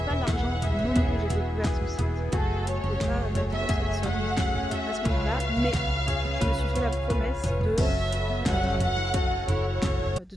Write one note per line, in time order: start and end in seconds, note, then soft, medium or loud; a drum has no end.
0.00 0.58 E3 medium
0.00 0.28 B3 medium
0.00 0.29 E4 medium
0.00 0.29 G#4 loud
0.00 0.25 E5 medium
0.10 0.27 E1 medium
0.10 0.26 E4 medium
0.28 0.92 E1 medium
0.28 0.44 B3 medium
0.28 0.54 B3 medium
0.28 0.54 E4 medium
0.28 0.54 G#4 medium
0.28 0.62 F#5 medium
0.28 kick loud
0.28 snare medium
0.28 closed hi-hat medium
0.62 0.88 B3 medium
0.62 0.88 E4 medium
0.62 0.88 G#4 medium
0.62 1.30 E5 medium
0.62 closed hi-hat medium
0.62 floor tom medium
0.79 1.11 C#4 medium
0.96 1.94 E1 loud
0.96 1.22 B3 medium
0.96 1.22 E4 medium
0.96 1.23 G#4 loud
0.96 kick medium
0.96 closed hi-hat medium
1.29 1.46 B3 medium
1.29 1.56 B3 medium
1.29 1.56 E4 medium
1.29 1.56 F#4 medium
1.29 closed hi-hat medium
1.29 floor tom medium
1.64 1.90 B3 medium
1.64 1.90 E4 medium
1.64 1.91 G#4 medium
1.64 kick loud
1.64 snare loud
1.64 closed hi-hat medium
1.82 floor tom medium
1.98 2.30 E1 medium
1.98 2.24 B3 medium
1.98 2.24 E4 medium
1.98 2.25 G#4 medium
1.98 closed hi-hat medium
1.98 floor tom medium
2.32 2.80 F#1 loud
2.32 2.58 A3 medium
2.32 2.64 F#4 loud
2.32 2.58 F#4 medium
2.32 2.59 G#4 medium
2.32 2.64 A4 medium
2.32 kick loud
2.32 closed hi-hat loud
2.67 2.92 A3 medium
2.67 2.93 F#4 medium
2.67 2.93 G#4 medium
2.67 3.34 C#5 medium
2.67 closed hi-hat medium
2.84 2.99 F#1 medium
2.84 3.00 C#4 medium
3.00 3.65 F#1 medium
3.00 3.17 A3 medium
3.00 3.26 A3 medium
3.00 3.27 F#4 medium
3.00 3.27 G#4 medium
3.00 kick loud
3.00 snare medium
3.00 closed hi-hat medium
3.34 3.60 A3 medium
3.34 3.61 F#4 medium
3.34 3.61 A4 medium
3.34 3.43 C#5 medium
3.34 closed hi-hat medium
3.34 floor tom medium
3.52 3.84 B3 medium
3.52 4.00 E5 loud
3.69 4.67 F#1 medium
3.69 3.95 A3 loud
3.69 3.95 F#4 medium
3.69 3.95 G#4 loud
3.69 kick loud
3.69 closed hi-hat medium
4.03 4.19 A3 medium
4.03 4.29 A3 medium
4.03 4.29 F#4 medium
4.03 4.29 G#4 medium
4.03 4.72 F#5 loud
4.03 closed hi-hat medium
4.03 floor tom medium
4.37 4.63 A3 medium
4.37 4.85 C#4 medium
4.37 4.63 F#4 medium
4.37 4.63 G#4 medium
4.37 kick medium
4.37 snare medium
4.37 closed hi-hat medium
4.55 floor tom medium
4.70 4.96 A3 medium
4.70 4.97 F#4 medium
4.70 4.97 A4 medium
4.70 5.06 E5 loud
4.70 closed hi-hat medium
4.70 floor tom medium
5.04 5.53 C#2 medium
5.04 6.03 C#3 medium
5.04 5.30 C#4 medium
5.04 5.31 F4 medium
5.04 5.37 F4 medium
5.04 5.31 B4 loud
5.04 7.10 F5 loud
5.04 kick loud
5.04 closed hi-hat medium
5.38 5.65 C#4 medium
5.38 5.65 F4 medium
5.38 5.65 B4 medium
5.38 closed hi-hat medium
5.56 5.72 C#2 medium
5.56 5.72 E4 medium
5.73 6.38 C#2 medium
5.73 5.90 B3 medium
5.73 5.99 C#4 medium
5.73 5.99 F4 medium
5.73 5.99 B4 medium
5.73 kick loud
5.73 snare loud
5.73 closed hi-hat medium
6.06 6.33 C#4 medium
6.06 6.33 F4 medium
6.06 6.33 G#4 medium
6.06 closed hi-hat medium
6.06 floor tom medium
6.25 6.57 C#4 medium
6.40 7.40 C#2 loud
6.40 6.67 C#4 loud
6.40 6.67 F4 loud
6.40 6.67 B4 loud
6.40 kick medium
6.40 closed hi-hat medium
6.74 6.92 B3 medium
6.74 7.01 C#4 medium
6.74 7.01 F4 medium
6.74 7.01 C#5 medium
6.74 closed hi-hat medium
6.74 floor tom medium
6.93 closed hi-hat medium
7.08 7.35 C#4 medium
7.08 7.35 F4 medium
7.08 7.36 B4 loud
7.08 kick medium
7.08 closed hi-hat medium
7.08 high tom medium
7.42 7.75 F1 medium
7.42 7.69 C#4 medium
7.42 7.69 F4 medium
7.42 7.70 B4 medium
7.42 7.60 C#5 medium
7.42 closed hi-hat medium
7.42 mid tom medium
7.61 floor tom medium
7.77 8.42 F#1 loud
7.77 8.03 C#4 medium
7.77 7.94 C#4 medium
7.77 8.04 F#4 medium
7.77 8.04 A4 medium
7.77 8.42 E5 medium
7.77 kick loud
7.77 closed hi-hat medium
7.77 crash medium
8.12 8.38 C#4 medium
8.12 8.38 F#4 medium
8.12 8.38 B4 medium
8.12 closed hi-hat medium
8.29 8.45 B3 medium
8.46 9.44 F#1 loud
8.46 8.72 C#4 medium
8.46 8.72 F#4 medium
8.46 8.73 A4 medium
8.46 8.80 F#5 medium
8.46 kick loud
8.46 snare loud
8.46 closed hi-hat medium
8.63 8.79 C#4 medium
8.80 9.06 C#4 medium
8.80 9.06 F#4 medium
8.80 9.07 A4 medium
8.80 9.45 F#5 loud
8.80 closed hi-hat medium
8.80 floor tom medium
8.97 9.13 E4 medium
9.14 9.40 C#4 medium
9.14 9.46 F#4 medium
9.14 9.40 F#4 medium
9.14 9.41 A4 loud
9.14 kick loud
9.14 closed hi-hat medium
9.48 9.80 F#1 medium
9.48 9.74 C#4 medium
9.48 9.64 E4 medium
9.48 9.74 F#4 medium
9.48 9.75 A4 medium
9.48 10.19 C#5 medium
9.48 closed hi-hat medium
9.48 floor tom medium
9.82 10.15 F#1 medium
9.82 10.08 C#4 medium
9.82 10.08 F#4 medium
9.82 10.09 A4 medium
9.82 kick loud
9.82 snare loud
9.82 closed hi-hat medium
9.99 floor tom medium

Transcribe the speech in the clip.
pas l'argent au moment où j'ai découvert son site je pouvais pas mettre cette somme à ce moment-là, mais je me suis fait la promesse de, euh, de